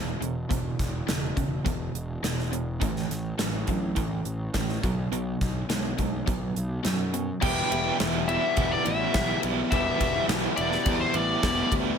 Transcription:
Already playing: E1 E2 B2
0.20 E1 E2 B2, closed hi-hat
0.49 E1 E2 B2, kick, closed hi-hat
0.79 E1, kick, snare, closed hi-hat
1.07 E1 E2 C#3, snare, closed hi-hat
1.36 E1 E2 C#3, kick, closed hi-hat
1.65 E1 E2 B2, kick, closed hi-hat
1.94 E1, closed hi-hat
2.23 E1 E2 B2, snare, closed hi-hat
2.39 snare
2.51 E2 B2, closed hi-hat
2.80 A1 A2 E3, kick, closed hi-hat
2.96 snare
3.10 A1, snare, closed hi-hat
3.38 A1 A2 F#3, snare, closed hi-hat
3.67 A1 A2 F#3, kick, closed hi-hat
3.95 A1 A2 E3, kick, closed hi-hat
4.25 A1, closed hi-hat
4.53 A1 A2 E3, kick, snare, closed hi-hat
4.69 snare
4.83 B1 B2 F#3, kick, closed hi-hat
5.11 B1 B2 F#3, closed hi-hat
5.41 B1, kick, snare, closed hi-hat
5.69 B1 B2 G#3, snare, closed hi-hat
5.98 B1 B2 G#3, kick, closed hi-hat
6.27 B1 B2 F#3, kick, closed hi-hat
6.56 B1, closed hi-hat
6.84 F#2 B2 F#3, snare, closed hi-hat
7.13 B2 F#3, closed hi-hat
7.41 E1 E2 B2 E3 G3 B3 E4 G4 G5, kick, crash
7.70 E1 E3 G3 B3 E4 G4, ride
7.84 G3 B3 E4
7.98 E1 E3 G3 B3 E4 G4, snare, ride
8.26 E3 G3 B3 E4 G4 E5, ride
8.30 E2 B2 E3
8.40 G3 B3 E4
8.57 E1 E2 B2 E3 G3 E4 G4, kick, ride
8.69 G3 B3 E4 D5
8.83 A1 E3 G3 B3 E4 G4 E5, ride
8.88 E3 G3
9.12 B1 E3 G3 B3 E4, kick, snare, ride
9.18 G4
9.41 B1 E3 G3 B3 E4 G4, ride
9.46 E3
9.55 G3 B3 E4
9.69 E1 E2 B2 E3 G3 B3 E4 E5, kick, ride
9.74 G4
9.98 E1 E3 G3 B3 E4 G4, kick, ride
10.03 E3
10.13 G3 B3 E4
10.27 B1 E3 G3 B3 E4, snare, ride
10.31 G4
10.56 E1 E2 B2 E3 G3 B3 E4 G4 D5, ride
10.60 E3
10.71 G3 B3 E4, snare
10.86 E2 B2 E3 G3 E4 G4, kick, ride
10.99 G3 B3 E4 C5
11.14 A1 E3 G3 B3 E4 G4 D5, ride
11.42 E1 E3 G3 B3 E4 G4, kick, snare, ride
11.71 D2 E3 G3 B3 E4 G4, kick, ride
11.84 G3 B3 E4

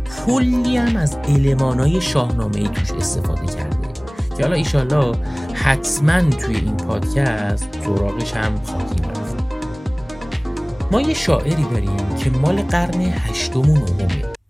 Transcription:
Already playing: C3 C4 D#4 G4
0.06 C4, low woodblock, shaker
0.17 G1 D#4, closed hi-hat, shaker
0.29 D#4, mid tom, low woodblock, shaker
0.41 C4, kick, shaker
0.53 C2 D#4 C5, shaker
0.65 D#4, closed hi-hat, mid tom, low woodblock, shaker
0.76 C4, shaker
0.88 C4, kick, clap, low woodblock, shaker
1.00 C2, mid tom, shaker
1.12 C4, closed hi-hat, shaker
1.24 A#3, low woodblock, shaker
1.35 G1, kick, mid tom, shaker
1.47 A#3 C4, low woodblock, shaker
1.59 D#4, closed hi-hat, shaker
1.71 C2, mid tom, shaker
1.83 C4, kick, low woodblock, shaker
1.95 D#4 C5, shaker
2.06 C2 D#4, closed hi-hat, mid tom, low woodblock, shaker
2.18 shaker
2.30 C4, kick, shaker
2.42 G1, mid tom, low woodblock, shaker
2.54 closed hi-hat, shaker
2.65 A#3, low woodblock, shaker
2.77 kick, clap, mid tom, shaker
2.89 C2 C4 F4, shaker
3.01 D#4, closed hi-hat, low woodblock, shaker
3.13 mid tom, shaker
3.24 F1 F3 G#3 C4 F4, kick, low woodblock, shaker
3.36 C5, shaker
3.48 D#4, closed hi-hat, mid tom, shaker
3.60 F2, low woodblock, shaker
3.72 C4, kick, shaker
3.84 mid tom, low woodblock, shaker
3.95 C2, closed hi-hat, shaker
4.07 A#3 F4, shaker
4.19 kick, mid tom, low woodblock, shaker
4.31 F1 C4 F4, shaker
4.43 D#4, closed hi-hat, low woodblock, shaker
4.54 C4, mid tom, shaker
4.66 C4, kick, clap, shaker
4.78 F1 C5, low woodblock, shaker
4.90 C4 D#4, closed hi-hat, mid tom, shaker
5.02 low woodblock, shaker
5.13 F2 A#3 C4, kick, shaker
5.25 C4, mid tom, shaker
5.37 closed hi-hat, low woodblock, shaker
5.49 F1 A#3, shaker
5.61 kick, mid tom, low woodblock, shaker
5.72 C4 F4, shaker
5.84 F1 D#4, closed hi-hat, shaker
5.96 mid tom, low woodblock, shaker
6.08 C4, kick, shaker
6.20 C2 C5, low woodblock, shaker
6.31 G#4, closed hi-hat, mid tom, shaker
6.43 G4, shaker
6.55 C4, kick, clap, low woodblock, shaker
6.67 F2 C4, mid tom, shaker
6.79 closed hi-hat, low woodblock, shaker
6.91 shaker
7.02 G#1 D#3 G#3 C4 D#4, kick, ride, low woodblock, shaker
7.14 mid tom, shaker
7.26 D#4, closed hi-hat, ride, low woodblock, shaker
7.38 G#2 A#3, shaker
7.50 kick, mid tom, ride, shaker
7.62 C4, low woodblock, shaker
7.73 D#2 D#4, closed hi-hat, ride, shaker
7.85 D#4, mid tom, low woodblock, shaker
7.97 C4, kick, ride, shaker
8.09 G#1 D#4 C5, shaker
8.21 D#4, closed hi-hat, mid tom, ride, low woodblock, shaker
8.32 C4, shaker
8.44 C4, kick, clap, ride, low woodblock, shaker
8.56 G#1, mid tom, shaker
8.68 C4 D#4, closed hi-hat, ride, shaker
8.80 A#3, low woodblock, shaker
8.91 G#2 A#3, kick, mid tom, ride, shaker
9.03 A#3 C4, low woodblock, shaker
9.15 D#4, closed hi-hat, ride, shaker
9.27 G#1, mid tom, shaker
9.39 C4, kick, ride, low woodblock, shaker
9.50 D#4 C5, shaker
9.62 G#1 D#4, closed hi-hat, mid tom, ride, low woodblock, shaker
9.74 shaker
9.86 C4, kick, ride, shaker
9.98 D#1, mid tom, low woodblock, shaker
10.09 D#4, closed hi-hat, ride, shaker
10.21 A#3, low woodblock, shaker
10.33 kick, clap, mid tom, ride, shaker
10.45 G#1 C4 F4, shaker
10.57 D#4, closed hi-hat, ride, low woodblock, shaker
10.69 mid tom, shaker
10.80 D#2 C#4 F4 G4, kick, ride, low woodblock, shaker
10.92 C5, shaker
11.04 D#4, closed hi-hat, mid tom, ride, shaker
11.16 D#1, low woodblock, shaker
11.28 C4, kick, ride, shaker
11.40 mid tom, low woodblock, shaker
11.51 A#1 D#4, closed hi-hat, ride, shaker
11.63 A#3 F4, shaker
11.75 kick, mid tom, ride, low woodblock, shaker
11.87 D#2 C#4 F4, shaker
11.98 D#4, closed hi-hat, ride, low woodblock, shaker
12.10 C#4, mid tom, shaker
12.22 C#4, kick, clap, ride, shaker
12.34 D#2 C5, low woodblock, shaker
12.46 C#4 D#4, closed hi-hat, mid tom, ride, shaker
12.58 low woodblock, shaker
12.69 D#1 C4, kick, ride, shaker
12.81 C4, mid tom, shaker
12.93 D#4, closed hi-hat, ride, low woodblock, shaker
13.05 D#2 A#3, shaker
13.16 kick, mid tom, ride, low woodblock, shaker
13.28 C#4 F4, shaker
13.40 D#2 D#4, closed hi-hat, ride, shaker
13.52 mid tom, low woodblock, shaker
13.64 C#4, kick, ride, shaker
13.76 A#1 C5, low woodblock, shaker
13.87 closed hi-hat, mid tom, ride, shaker
13.99 A#3, shaker
14.11 C4, kick, clap, ride, low woodblock, shaker
14.23 A#1 A#4, mid tom, shaker

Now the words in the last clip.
کلی هم از المانای شاهنامه ای توش استفاده کرده که حالا ایشالله حتما توی این پادکست سراغش هم خواهیم رفت. ما یه شاعری داریم که مال قرن هشتم و نهمه.